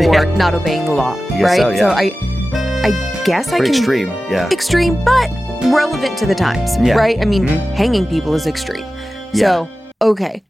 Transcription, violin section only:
X:1
M:4/4
L:1/8
Q:"Swing 16ths" 1/4=97
K:Cdor
V:1 name="Violin section"
[Aa]4 [dd']4 | [cc']3 [Bb]4 [Aa]- | [Aa]8 | [Edg]8 |]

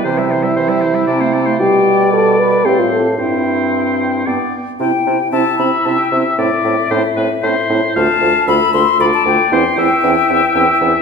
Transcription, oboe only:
X:1
M:3/4
L:1/16
Q:1/4=114
K:C
V:1 name="Oboe"
c e c e c e c e d c d c | d8 c4 | c8 d2 z2 | z4 e8 |
d4 c2 B2 c4 | f4 e4 d4 | c2 e6 e4 |]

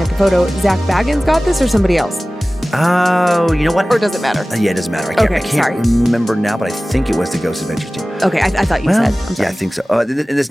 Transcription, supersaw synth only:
X:1
M:4/4
L:1/16
Q:1/4=140
K:Cm
V:1 name="Supersaw synth"
[CGde]3 [CGdeb]3 [CGdeb]4 z2 [CGdeb]2 [CGdeb]2 | z16 | z16 | z16 |
z16 | [CGdeb] z3 [CGdeb]2 z8 z2 |]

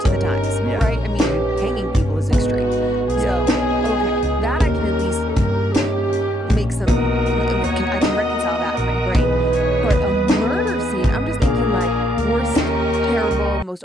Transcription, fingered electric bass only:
X:1
M:6/8
L:1/8
Q:3/8=53
K:D#phr
V:1 name="Fingered electric bass" clef=bass
=G,,,2 A,,,3 G,,, | G,,,2 B,,,3 C,, | D,,2 =G,,3 A,,, | B,,,2 D,,3 A,,, |
B,,,2 D,,3 G,,, | A,,,2 =D,, ^D,,2 C,, |]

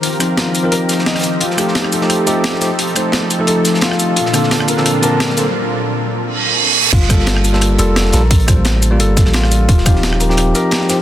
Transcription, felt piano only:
X:1
M:4/4
L:1/16
Q:"Swing 16ths" 1/4=174
K:Gm
V:1 name="Felt piano"
z4 F2 z2 B2 z2 e z e2 | F2 F2 z2 A2 z2 A z3 c2 | z8 A2 z2 F2 z2 | F2 F2 z2 B2 z2 B z3 c2 |
z16 | F2 F2 z2 A2 z2 A z3 B2 | z8 A2 z2 F2 z2 | F2 F2 z2 B2 z2 B z3 c2 |]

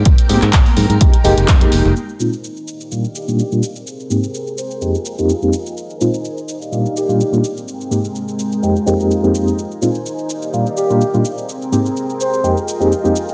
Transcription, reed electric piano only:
X:1
M:4/4
L:1/16
Q:"Swing 16ths" 1/4=126
K:Bbmix
V:1 name="Reed electric piano"
z2 [B,CEG] z4 z [A,B,EG] z [A,B,EG]3 [A,B,EG]3 | z2 [B,,A,CEF] z4 z [B,,G,B,DF] z2 [B,,G,B,DF] z [B,,G,B,DF] z2 | z2 [A,,B,CEG] z4 z [F,,A,B,CEG] z2 [F,,A,B,CEG] z [F,,A,B,CEG] z2 | z2 [B,,A,CEF] z4 z [B,,G,B,DF] z2 [B,,G,B,DF] z [B,,G,B,DF] z2 |
z2 [A,,B,CEG] z4 z [F,,A,B,CEG] z [F,,A,B,CEG]3 [F,,A,B,CEG]3 | z2 [B,,A,CEF] z4 z [B,,G,B,DF] z2 [B,,G,B,DF] z [B,,G,B,DF] z2 | z2 [A,,B,CEG] z4 z [F,,A,B,CEG] z2 [F,,A,B,CEG] z [F,,A,B,CEG] z2 |]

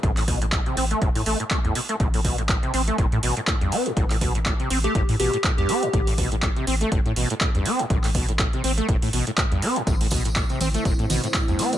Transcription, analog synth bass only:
X:1
M:4/4
L:1/16
Q:"Swing 16ths" 1/4=122
K:Am
V:1 name="Analog synth bass" clef=bass
A,,,4 z2 A,,, z G,,, A,, A,,, z2 E,, z2 | A,,,4 z2 A,,, z G,,, A,, A,,, z2 E,, z2 | A,,,4 z2 A,,, z G,,, A,, A,,, z2 E,, z2 | A,,,4 z2 A,,, z G,,, A,, A,,, z2 E,, z2 |
A,,,4 z2 A,,, z G,,, A,, A,,, z2 E,, z2 | A,,,4 z2 A,,, z G,,, A,, A,,, z2 E,, z2 |]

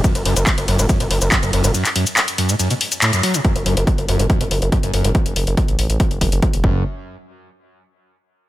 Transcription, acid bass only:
X:1
M:4/4
L:1/16
Q:1/4=141
K:F#m
V:1 name="Acid bass" clef=bass
F,, z F,, z3 F,, A,, F,, B,, z2 F,, F,, F,, A,, | F,, z F,, z3 F,, A,, F,, B,, z2 A,, F,, F, B,, | F,, z F,, z3 F,, A,, F,, B,, z2 F,, F,, F,, A,, | z12 z2 F,,2 |
z16 |]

